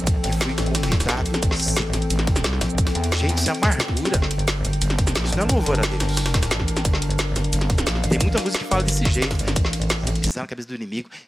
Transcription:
Already playing: A#1 C4 A4 G5
0.07 kick, closed hi-hat, ride, shaker
0.24 A1, closed hi-hat, ride
0.32 closed hi-hat
0.41 snare, closed hi-hat, ride, shaker
0.49 snare
0.58 snare, closed hi-hat, ride, shaker
0.66 closed hi-hat
0.75 snare, closed hi-hat, ride, shaker
0.83 snare, closed hi-hat, ride
0.92 kick, snare, closed hi-hat, ride
1.00 snare, ride, shaker
1.09 A#1, snare, closed hi-hat, ride, shaker
1.17 kick, snare
1.26 closed hi-hat, ride, shaker
1.34 snare, closed hi-hat, shaker
1.43 A1, kick, closed hi-hat, ride, shaker
1.51 snare
1.60 closed hi-hat, ride
1.68 closed hi-hat
1.76 snare, closed hi-hat, ride, shaker
1.93 A1, snare, closed hi-hat, ride, shaker
2.02 closed hi-hat
2.10 A1, closed hi-hat, ride, shaker
2.19 snare, closed hi-hat
2.27 kick, snare, closed hi-hat, ride
2.36 snare, shaker
2.44 C2, snare, closed hi-hat, ride, shaker
2.53 snare
2.61 A#1, snare, closed hi-hat, ride, shaker
2.70 shaker
2.78 kick, closed hi-hat, ride, shaker
2.87 snare, ride
2.95 E2, closed hi-hat
3.04 closed hi-hat, ride
3.12 snare, closed hi-hat, ride, shaker
3.21 snare
3.29 closed hi-hat, ride, shaker
3.38 snare, closed hi-hat
3.46 closed hi-hat, ride, shaker
3.54 closed hi-hat
3.63 kick, snare, closed hi-hat, ride
3.71 shaker
3.80 snare, closed hi-hat, ride, shaker
3.88 kick, snare
3.97 closed hi-hat, ride, shaker
4.05 snare, closed hi-hat, shaker
4.14 G1 D4 A#4, kick, closed hi-hat, ride, shaker
4.22 snare
4.31 closed hi-hat, ride
4.39 closed hi-hat
4.48 snare, closed hi-hat, ride, shaker
4.65 G1, closed hi-hat, ride, shaker
4.73 closed hi-hat
4.82 G1, closed hi-hat, ride, shaker
4.90 snare, closed hi-hat
4.98 kick, snare, closed hi-hat, ride
5.07 snare, shaker
5.15 A#1, snare, closed hi-hat, ride, shaker
5.24 snare
5.32 A1, closed hi-hat, ride, shaker
5.41 shaker
5.49 kick, closed hi-hat, ride, shaker
5.66 G1, closed hi-hat, ride
5.75 closed hi-hat
5.83 snare, closed hi-hat, ride, shaker
5.92 snare
6.00 snare, closed hi-hat, ride, shaker
6.09 closed hi-hat
6.17 snare, closed hi-hat, ride, shaker
6.26 snare, closed hi-hat, ride
6.34 kick, snare, closed hi-hat, ride
6.43 snare, ride, shaker
6.51 A1, snare, closed hi-hat, ride, shaker
6.60 kick, snare
6.68 closed hi-hat, ride, shaker
6.77 snare, closed hi-hat, shaker
6.85 G1 F5, kick, closed hi-hat, ride, shaker
6.93 snare
7.02 closed hi-hat, ride
7.10 closed hi-hat
7.19 snare, closed hi-hat, ride, shaker
7.36 G1, snare, closed hi-hat, ride, shaker
7.44 closed hi-hat
7.53 G1, closed hi-hat, ride, shaker
7.61 snare, closed hi-hat
7.70 kick, snare, closed hi-hat, ride
7.78 snare, shaker
7.87 A#1, snare, closed hi-hat, ride, shaker
7.95 snare
8.04 A1, closed hi-hat, ride, shaker
8.12 shaker
8.21 kick, closed hi-hat, ride, shaker
8.38 snare, closed hi-hat, ride, shaker
8.46 closed hi-hat
8.54 snare, closed hi-hat, ride, shaker
8.71 G1, closed hi-hat, ride, shaker
8.80 closed hi-hat
8.88 closed hi-hat, ride, shaker
8.97 closed hi-hat
9.05 kick, snare, closed hi-hat
9.14 shaker
9.22 snare, closed hi-hat, ride, shaker
9.31 kick, snare, ride
9.39 closed hi-hat, ride, shaker
9.48 snare, closed hi-hat, shaker
9.56 A1 C4 A4 G5, kick, closed hi-hat, ride, shaker
9.65 snare
9.73 closed hi-hat, ride
9.82 closed hi-hat
9.90 snare, closed hi-hat, ride, shaker
10.07 A1, closed hi-hat, ride, shaker
10.15 closed hi-hat
10.24 A1, closed hi-hat, ride, shaker

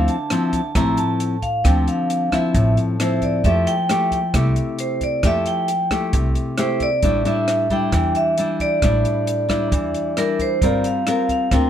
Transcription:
Already playing: D3 F3 C4 E4
0.08 A5, closed hi-hat
0.30 F3 C4 E4, cross-stick, closed hi-hat
0.53 A5, kick, closed hi-hat
0.75 A1 A2 F3 C4 E4 A#5, kick, cross-stick, closed hi-hat
0.97 A5, closed hi-hat
1.20 closed hi-hat
1.42 F5, kick, closed hi-hat
1.64 D2 D3 F3 C4 G5, kick, cross-stick, closed hi-hat
1.88 F5, closed hi-hat
2.10 closed hi-hat
2.32 F3 C4 E4 E5, kick, cross-stick, closed hi-hat
2.54 A1 A2, kick, closed hi-hat
2.77 closed hi-hat
3.00 F3 C4 E4 C5, cross-stick, closed hi-hat
3.22 D5, kick, closed hi-hat
3.44 F2 F3 A3 E4 G4 E5, kick, closed hi-hat
3.67 G5, closed hi-hat
3.89 A3 E4 G4, cross-stick, closed hi-hat
4.11 G5, kick, closed hi-hat
4.34 C2 C3 A3 E4 G4, kick, cross-stick, closed hi-hat
4.56 closed hi-hat
4.79 C5, closed hi-hat
5.01 D5, kick, closed hi-hat
5.23 F2 F3 A3 E4 G4 E5, kick, cross-stick, closed hi-hat
5.46 G5, closed hi-hat
5.68 closed hi-hat
5.91 A3 E4 G4 G5, kick, cross-stick, closed hi-hat
6.13 C2 C3, kick, closed hi-hat
6.35 closed hi-hat
6.58 A3 E4 G4 C5, cross-stick, closed hi-hat
6.80 D5, kick, closed hi-hat
7.03 A1 A2 G3 D4 E4, kick, closed hi-hat
7.25 G3 D4 E4 E5, closed hi-hat
7.48 cross-stick, closed hi-hat
7.70 G3 D4 E4 G5, kick, closed hi-hat
7.92 E2 E3 G5, kick, cross-stick, closed hi-hat
8.15 E5, closed hi-hat
8.38 G3 D4 E4, closed hi-hat
8.60 D5, kick, closed hi-hat
8.82 A1 A2 G3 D4 E4, kick, cross-stick, closed hi-hat
9.05 closed hi-hat
9.27 closed hi-hat
9.49 G3 D4 E4, kick, cross-stick, closed hi-hat
9.72 E2 E3, kick, closed hi-hat
9.94 closed hi-hat
10.17 G3 D4 E4 A#4, cross-stick, closed hi-hat
10.39 C5, kick, closed hi-hat
10.61 G1 G3 C4 F4 A#4 C5 D5, kick, closed hi-hat
10.65 F5
10.84 F5, closed hi-hat
11.07 C4 F4 A#4, cross-stick, closed hi-hat
11.29 F5, kick, closed hi-hat
11.51 D2 D3 C4 F4 A#4 G5, kick, cross-stick, closed hi-hat

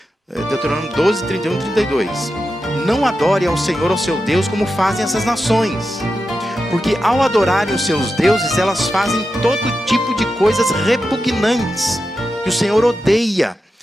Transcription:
0.37 A#1 A#2 D4 D5 D6
0.51 F4
0.65 A#1 A#2 D4
0.79 F4
0.93 A#1 A#2 D4 A#4 A#5
1.07 F4 A#4
1.22 A#1 A#2 D4 F4
1.36 A#3 F4
1.49 C2 C3 C4 A4 A5
1.64 D#4
1.78 C2 C3 C4 D#4 G4 G5
1.92 D#4 A4
2.06 D2 D3 D4 F4 F5
2.21 A#3 A#4
2.34 D2 D3 D4
2.48 A#3 A#4
2.62 D2 D3 D4 A#4 A#5
2.77 A#3 A#4
2.90 D2 D3 D4 A4 A5
3.05 A#3
3.19 D2 D3 D4 G4 G5
3.33 A#3
3.46 D2 D3 D4 F4 A#4 F5
3.61 A#3
3.75 G1 G2 G3 A4 A5
3.88 A#3 D4
4.02 G1 G2 G3 A#3
4.16 A#3 D4
4.31 G1 G2 G3 A#3 G4 G5
4.45 A#3 A#4
4.59 G1 G2 G3 D4
4.73 A#3
4.87 A1 A2 A3 F#4 F#5
5.01 C4
5.15 A1 A2 A3 E4 E5
5.30 C4
5.43 A#1 A#2 A#3 D4 D5
5.58 G3 G4
5.71 A#1 A#2 A#3 D4
5.86 G3 G4
5.99 A#1 A#2 A#3 D4 G4 G5
6.14 G3 A#4
6.27 A#1 A#2 A#3 F4 G4 F5
6.42 G3 A#3
6.56 A#1 A#2 A#3 D4 D#4 D#5
6.70 G3 A#3
6.83 A#1 A#2 A#3 D4 G4 D5
6.98 G3 A#3
7.12 G1 G2 C4 A#4 A#5
7.26 E4
7.40 G1 G2 C4
7.54 E4
7.68 G1 G2 C4 G5 G6
7.81 G4
7.95 G1 G2 C4 E4
8.23 A1 A2 C4 F5 F6
8.37 F4
8.50 A1 A2 C4 D#5 D#6
8.65 F4
8.78 A#1 A#2 D4 D5 D6
8.92 F4
9.05 A#1 A#2 D4 D#5 D#6
9.20 F4
9.34 A#1 A#2 D4 D5 D6
9.48 A#4
9.61 A#1 A#2 D4 F4
9.75 A#3
9.88 A#1 A#2 D4 C5 C6
10.03 A#3
10.16 A#1 A#2 D4 F4 A#4 A#5
10.31 A#3
10.45 G1 G2 D4 C5 C6
10.59 G4
10.73 G1 G2 D4 A#4 A#5
10.87 G4
11.01 D#2 C4 A4 A5
11.15 G4
11.30 D#2 C4 D#4 G4 G5
11.45 G4
11.59 F1 F2 D#4 A4 A5
11.74 C5
11.88 F1 F2 D#4 F4
12.03 C5
12.16 A#1 A#2 D4 A#4 A#5
12.31 F4
12.46 A#1 A#2 D4
12.60 F4
12.75 A#1 A#2 D4
12.89 A#4
13.04 A#1 A#2 D4 F4

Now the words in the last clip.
é Deuteronômio 12, 31 e 32. Não adore ao Senhor, ao seu Deus, como fazem essas nações. Porque ao adorarem os seus deuses, elas fazem todo tipo de coisas repugnantes, que o Senhor odeia,